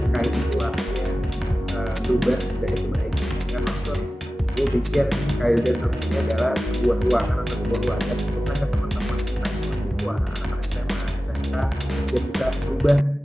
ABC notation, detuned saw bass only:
X:1
M:4/4
L:1/16
Q:1/4=166
K:F#mix
V:1 name="Detuned saw bass" clef=bass
C,,6- C,, z2 F,,,6- F,,, | F,,,3 F,,,12- F,,,- | F,,,2 C,,2 F,,,2 F,,,6 z4 | G,,,12 D,,4- |
D,,6- D,, z2 G,,,6- G,,, | G,,,3 G,,,12- G,,,- | G,,,2 F,,,2 G,,,2 G,,,6 F,,, G,,3 | F,,,12 C,,4- |
C,,6- C,, z2 F,,,6- F,,, |]